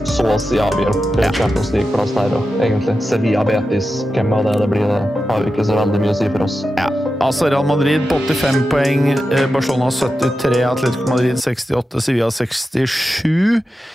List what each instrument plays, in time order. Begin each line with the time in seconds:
Already playing: felt piano G2 D3 G3 C4 D4, ambient pad C3 D3 D4
0.08 808-style bass G1, felt piano G2, grand piano D5, synth bell D6, kick, closed hi-hat
0.29 felt piano D3, grand piano C5
0.40 closed hi-hat
0.51 felt piano G2
0.61 grand piano D5
0.72 felt piano G3, synth bell C6, cross-stick, closed hi-hat
0.82 grand piano C5
0.93 808-style bass A#1, felt piano G2, grand piano A#4, closed hi-hat
1.03 closed hi-hat
1.14 808-style bass G1, felt piano C4, kick
1.24 closed hi-hat
1.35 808-style bass G2, felt piano G2, grand piano G4, clap, closed hi-hat
1.42 808-style bass G1, kick, closed hi-hat
1.49 closed hi-hat
1.56 felt piano D4, cross-stick, open hi-hat
1.67 808-style bass D2
1.77 ambient pad C3 A#3 D#4, felt piano C3, grand piano G#4, downlifter
1.98 felt piano D#3, grand piano G4
2.19 felt piano C3
2.30 grand piano G#4
2.41 felt piano G3
2.51 grand piano A#4
2.62 felt piano C3, grand piano C5
2.83 felt piano A#3
3.04 felt piano C3
3.25 felt piano C4, grand piano D5
3.46 felt piano C3, grand piano C5
3.67 felt piano D#3, grand piano A#4
3.88 felt piano C3
3.99 grand piano C5
4.10 felt piano G3
4.20 grand piano A#4
4.31 felt piano C3, grand piano C5
4.52 felt piano A#3
4.73 felt piano C3
4.94 felt piano C4, grand piano D5
5.15 felt piano G2, ambient pad D3 D4, grand piano C5
5.37 felt piano D3, grand piano G#4
5.57 felt piano G2
5.68 grand piano A#4
5.79 felt piano G3
5.89 grand piano C5
6.00 felt piano G2, grand piano D5
6.21 felt piano C4
6.42 felt piano G2
6.63 felt piano D4, grand piano D#5
6.84 felt piano G2, grand piano D5
7.05 felt piano D3, grand piano C5
7.27 felt piano G2
7.37 grand piano D5
7.48 felt piano G3
7.58 grand piano C5
7.69 felt piano G2, grand piano A#4, reverse cymbal
7.90 felt piano C4
8.11 felt piano G2, grand piano G4
8.32 felt piano D4
8.53 felt piano C3, grand piano G#4, synth bell G6, closed hi-hat
8.74 felt piano D#3, grand piano G4
8.85 closed hi-hat
8.95 felt piano C3
9.06 grand piano G#4
9.16 felt piano G3, synth bell F6, cross-stick, closed hi-hat
9.27 grand piano A#4
9.38 felt piano C3, grand piano C5, clap, closed hi-hat
9.59 felt piano A#3
9.69 closed hi-hat
9.80 felt piano C3
10.01 felt piano C4, grand piano D5, cross-stick, closed hi-hat
10.22 felt piano C3, grand piano C5, synth bell D#6, closed hi-hat
10.43 felt piano D#3, grand piano A#4
10.54 closed hi-hat
10.65 felt piano C3
10.75 grand piano C5
10.86 felt piano G3, synth bell D6, cross-stick, closed hi-hat
10.96 grand piano A#4
11.07 felt piano C3, grand piano C5, closed hi-hat
11.17 closed hi-hat
11.28 felt piano A#3